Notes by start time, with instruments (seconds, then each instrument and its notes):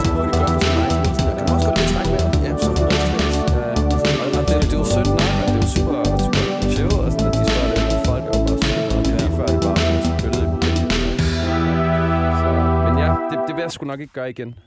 Already playing: analog synth pad E4 E5
0.04 analog synth bass E2, synth arpeggio sound E3, analog synth pad B3 G4, kick, closed hi-hat
0.19 synth arpeggio sound G3
0.33 analog synth bass E2, synth arpeggio sound B3, closed hi-hat
0.47 analog synth bass E2, synth arpeggio sound E4, closed hi-hat
0.61 analog synth bass E2, synth arpeggio sound G4, snare, closed hi-hat
0.76 synth arpeggio sound E4
0.90 analog synth bass E2, synth arpeggio sound B3, closed hi-hat
1.04 synth arpeggio sound G3, kick, closed hi-hat
1.18 analog synth bass E2, synth arpeggio sound E3, kick, closed hi-hat
1.33 synth arpeggio sound G3
1.47 analog synth bass E2, synth arpeggio sound B3, closed hi-hat
1.61 synth arpeggio sound E4, closed hi-hat
1.76 analog synth bass E1, synth arpeggio sound E3, snare, closed hi-hat
1.90 synth arpeggio sound G3
2.04 analog synth bass E1, synth arpeggio sound B3, closed hi-hat
2.19 analog synth bass E2, synth arpeggio sound E4, closed hi-hat
2.33 analog synth bass D2, analog synth pad A3 D4 F#4 D5, synth arpeggio sound F#4, kick, closed hi-hat
2.47 synth arpeggio sound D4
2.62 analog synth bass D2, synth arpeggio sound A3, closed hi-hat
2.76 analog synth bass D2, synth arpeggio sound F#3, closed hi-hat
2.90 analog synth bass D2, synth arpeggio sound D3, snare, closed hi-hat
3.05 synth arpeggio sound F#3
3.19 analog synth bass D2, synth arpeggio sound A3, snare, closed hi-hat
3.33 synth arpeggio sound D4, closed hi-hat
3.47 analog synth bass D2, synth arpeggio sound D3, kick, closed hi-hat
3.62 synth arpeggio sound F#3
3.76 analog synth bass D2, synth arpeggio sound A3, closed hi-hat
3.90 synth arpeggio sound D4, closed hi-hat
4.05 analog synth bass D2, synth arpeggio sound F#4, snare, closed hi-hat
4.19 synth arpeggio sound D4
4.33 analog synth bass D2, synth arpeggio sound A3, closed hi-hat
4.47 analog synth bass D2, synth arpeggio sound F#3, closed hi-hat
4.62 analog synth bass G1, synth arpeggio sound D3, analog synth pad B3 G4, kick, closed hi-hat
4.76 synth arpeggio sound G3
4.90 analog synth bass G1, synth arpeggio sound B3, closed hi-hat
5.05 analog synth bass G1, synth arpeggio sound D4, closed hi-hat
5.19 analog synth bass G1, synth arpeggio sound D3, snare, closed hi-hat
5.33 synth arpeggio sound G3
5.47 analog synth bass G1, synth arpeggio sound B3, closed hi-hat
5.62 synth arpeggio sound D4, kick, closed hi-hat
5.76 analog synth bass G1, synth arpeggio sound G4, kick, closed hi-hat
5.90 synth arpeggio sound D4
6.05 analog synth bass G1, synth arpeggio sound B3, closed hi-hat
6.19 synth arpeggio sound G3, closed hi-hat
6.33 analog synth bass G1, synth arpeggio sound D3, snare, closed hi-hat
6.47 synth arpeggio sound G3
6.61 analog synth bass G1, synth arpeggio sound B3, closed hi-hat
6.76 analog synth bass G1, synth arpeggio sound D4, closed hi-hat
6.90 analog synth bass A1, synth arpeggio sound C#3, analog synth pad C#4 E4 A4 E5, kick, closed hi-hat
7.04 synth arpeggio sound E3
7.19 analog synth bass A1, synth arpeggio sound A3, closed hi-hat
7.33 analog synth bass A1, synth arpeggio sound C#4, closed hi-hat
7.47 analog synth bass A1, synth arpeggio sound E4, snare, closed hi-hat
7.62 synth arpeggio sound C#4
7.76 analog synth bass A1, synth arpeggio sound A3, snare, closed hi-hat
7.90 synth arpeggio sound E3, closed hi-hat
8.05 analog synth bass A1, synth arpeggio sound C#3, kick, closed hi-hat
8.19 synth arpeggio sound E3
8.33 analog synth bass A1, synth arpeggio sound A3, closed hi-hat
8.47 synth arpeggio sound C#4, closed hi-hat
8.62 analog synth bass A1, synth arpeggio sound C#3, snare, closed hi-hat
8.76 synth arpeggio sound E3
8.90 analog synth bass A1, synth arpeggio sound A3, closed hi-hat
9.05 analog synth bass A1, synth arpeggio sound C#4, closed hi-hat
9.19 analog synth bass E2, analog synth pad B3 G4 E5, synth arpeggio sound G4, kick, closed hi-hat
9.33 synth arpeggio sound E4
9.47 analog synth bass E2, synth arpeggio sound B3, closed hi-hat
9.62 analog synth bass E2, synth arpeggio sound G3, closed hi-hat
9.76 analog synth bass E2, synth arpeggio sound E3, snare, closed hi-hat
9.90 synth arpeggio sound G3
10.04 analog synth bass E2, synth arpeggio sound B3, closed hi-hat
10.19 synth arpeggio sound E4, kick, closed hi-hat
10.33 analog synth bass E2, synth arpeggio sound E3, kick, closed hi-hat
10.47 synth arpeggio sound G3
10.62 analog synth bass E2, synth arpeggio sound B3, snare, closed hi-hat
10.76 synth arpeggio sound E4, closed hi-hat
10.90 analog synth bass E1, synth arpeggio sound G4, snare, closed hi-hat
11.04 synth arpeggio sound E4
11.19 analog synth bass E2, synth arpeggio sound E3, analog synth pad B3 E4 G4 E5, kick, crash